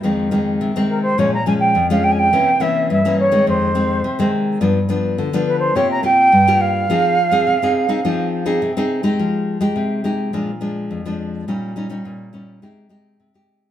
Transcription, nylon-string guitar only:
\new Staff \with { instrumentName = "Nylon-string guitar" } { \time 4/4 \key f \minor \tempo 4 = 105 << { <ees aes c'>8 <ees aes c'>8. <ees aes c'>8. <f aes des'>16 r16 <f aes des'>8 r16 <f aes des'>8. | <e bes des'>16 r16 <e bes des'>8. <e bes des'>8 <ees aes c'>8. <ees aes c'>8 r16 <ees aes c'>8. | <f b d'>16 r16 <f b d'>8. <f b d'>8. <bes f' g'>8 <bes f' g'>8 r16 <bes f' g'>8. | <c' ees' aes'>8 r16 <c' ees' aes'>8 <c' ees' aes'>8 <c' ees' aes'>16 <c' ees' aes'>8. <c' ees' aes'>8 <c' ees' aes'>8 <aes ees' g'>16~ |
<aes ees' g'>8. <aes ees' g'>8. <aes ees' g'>8 <f aes d'>16 r16 <f aes d'>8. <f aes d'>8. | <g des' ees'>8 <g des' ees'>16 <g des' ees'>8. <g des' ees'>8 <aes ees' g'>8 <aes ees' g'>8. <aes ees' g'>8. | } \\ { f,4 c4 bes,4 f,4 | c4 g,4 f,4 c4 | g,4 d4 c4 g,4 | f4 c4 f4 c4 |
f4 c4 bes,4 f,4 | bes,4 bes,4 c4 c4 | } >> }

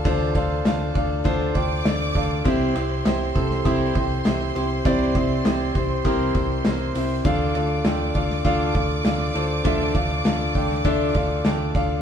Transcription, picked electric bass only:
\new Staff \with { instrumentName = "Picked electric bass" } { \clef bass \time 4/4 \key d \minor \tempo 4 = 100 d,8 d,8 d,8 d,8 d,8 d,8 d,8 d,8 | c,8 c,8 c,8 c,8 c,8 c,8 c,8 c,8 | c,8 c,8 c,8 c,8 c,8 c,8 c,8 c,8 | d,8 d,8 d,8 d,8 d,8 d,8 d,8 d,8 |
d,8 d,8 d,8 d,8 d,8 d,8 d,8 d,8 | }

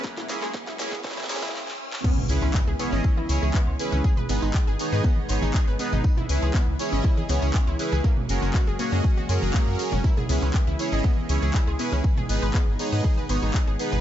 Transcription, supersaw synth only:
\new Staff \with { instrumentName = "Supersaw synth" } { \time 4/4 \key cis \dorian \tempo 4 = 120 r8 <ais cis' e' gis'>16 r8. <ais cis' e' gis'>16 r16 <ais cis' e' gis'>16 r16 <ais cis' e' gis'>16 r4 r16 | r8 <cis' e' gis' b'>16 r8. <cis' e' gis' cis''>16 <cis' e' gis' dis''>16 r8 <cis' e' gis' cis''>8 r8 <cis' e' gis' b'>16 r16 | r8 <b dis' gis' b'>16 r8. <b dis' gis' cis''>16 <b dis' gis' dis''>16 r8 <b dis' gis' cis''>8 r8 <b dis' gis' b'>16 r16 | r8 <cis' e' gis' b'>16 r8. <cis' e' gis' cis''>16 <cis' e' gis' dis''>16 r8 <cis' e' gis' cis''>8 r8 <cis' e' gis' b'>16 r16 |
r8 <cis' fis' gis' ais'>16 r8. <cis' fis' gis' cis''>16 <cis' fis' gis' dis''>16 r8 <cis' fis' gis' ais'>4 <cis' fis' gis' ais'>16 r16 | r8 <cis' e' gis' b'>16 r8. <cis' e' gis' cis''>16 <cis' e' gis' dis''>16 r8 <cis' e' gis' cis''>8 r8 <cis' e' gis' b'>16 r16 | r8 <b dis' gis' b'>16 r8. <b dis' gis' cis''>16 <b dis' gis' dis''>16 r8 <b dis' gis' cis''>8 r8 <b dis' gis' b'>16 r16 | }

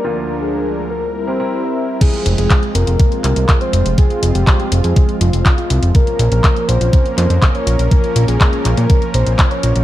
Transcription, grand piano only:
\new Staff \with { instrumentName = "Grand piano" } { \time 4/4 \key c \minor \tempo 4 = 122 <d, f bes d' f'>2 r8 <c' e' g' bes'>16 <c' e' g' bes'>4~ <c' e' g' bes'>16 | \key f \minor r1 | r1 | r1 |
r1 | }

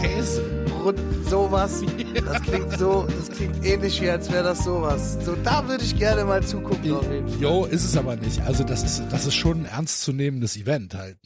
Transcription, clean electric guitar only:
\new Staff \with { instrumentName = "Clean electric guitar" } { \time 4/4 \key ees \major \tempo 4 = 99 <ees g bes d'>8. <g bes d'>16 <ees g bes d'>16 <g bes d'>16 <ees g bes d'>8. <g bes d'>16 <ees g bes d'>8 <ees g bes d'>16 <g bes d'>8 <g bes d'>16 | <ees g bes d'>8. <g bes d'>16 <ees g bes d'>16 <g bes d'>16 <ees g bes d'>8. <g bes d'>16 <ees g bes d'>16 <g bes d'>16 <ees g bes d'>16 <g bes d'>8 <g bes d'>16 | <aes, ees g c' ees'>8. <g c' ees'>16 <aes, ees g c' ees'>16 <g c' ees'>16 <ees g c' ees'>8. <g c' ees'>16 <ees g c' ees'>16 <g c' ees'>16 <aes, ees g c' ees'>16 <g c' ees'>16 <g, d f bes d'>8~ | <g, d f bes d'>8. <f bes d'>16 <g, d f bes d'>16 <f bes d'>16 <d f bes d'>8. <f bes d'>16 <d f bes d'>16 <f bes d'>16 <g, d f bes d'>16 <f bes d'>8 <f bes d'>16 | }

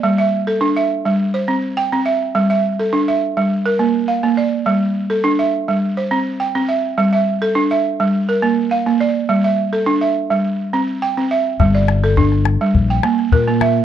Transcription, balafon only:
<<
  \new Staff \with { instrumentName = "Balafon" } { \time 4/4 \key g \dorian \tempo 4 = 104 d''16 e''8 a'8 e''8. r16 c''8. g''8 e''8~ | e''16 e''8 a'8 e''8. r16 bes'8. f''8 d''8~ | d''16 r8 a'8 e''8. r16 c''8. g''8 e''8~ | e''16 e''8 a'8 e''8. r16 bes'8. f''8 d''8~ |
d''16 e''8 a'8 e''8. r4 g''8 e''8~ | e''16 d''8 a'8. r8. g''8. bes'8 e''8 | }
  \new Staff \with { instrumentName = "Balafon" } { \time 4/4 \key g \dorian g8 r8 d'8 r16 g16 r8 c'8 r16 c'8 r16 | g8 r8 d'8 r16 g16 r8 bes8 r16 bes8 r16 | g8 r8 d'8 r16 g16 r8 c'8 r16 c'8 r16 | g8 r8 d'8 r16 g16 r8 bes8 r16 bes8 r16 |
g8 r8 d'8 r16 g16 r8 c'8 r16 c'8 r16 | g8 r8 d'8 r16 g16 r8 bes8 r16 bes8 r16 | }
>>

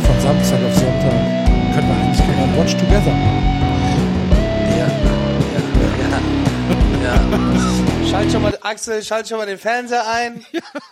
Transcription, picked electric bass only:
\new Staff \with { instrumentName = "Picked electric bass" } { \clef bass \time 4/4 \key cis \phrygian \tempo 4 = 84 b,,4 fis,,4 gis,,8 e,,8 eis,,4 | fis,,4 b,,4 cis,,4 cis,4 | cis,,4 b,,8 cis,,8 b,,4 e,,4 | }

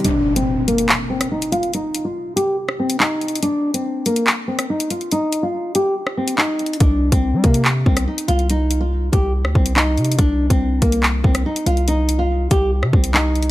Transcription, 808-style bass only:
\new Staff \with { instrumentName = "808-style bass" } { \clef bass \time 4/4 \key c \minor \tempo 4 = 142 r1 | r1 | r1 | r1 |
c,8. c,8 g16 c4 c,8 r8 c,8~ | c,4. c,8. d,16 c,4 c8 | c,8. c,8. c,4 c,8 r8 c,8~ | c,4. c,8. c16 c,4. | }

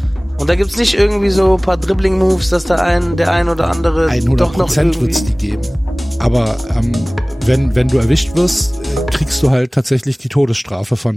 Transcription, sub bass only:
\new Staff \with { instrumentName = "Sub bass" } { \clef bass \time 4/4 \key cis \minor \tempo 4 = 126 cis,4. gis,,8 r8 b,,4. | cis,4 r8 gis,,8 fis,4 r8 cis,8~ | cis,4. gis,,8 r8 b,,4. | cis,4 r8 gis,,8 fis,4 r8 cis,8~ |
cis,4. gis,,8 r8 b,,4. | }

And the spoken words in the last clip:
und da gibt's nicht irgendwie so ein paar Dribbling-Moves, dass da ein, der ein oder andere 100 doch noch Prozent irgendwie, wird's die geben. Aber ähm, wenn wenn du erwischt wirst, äh, kriegst du halt tatsächlich die Todesstrafe von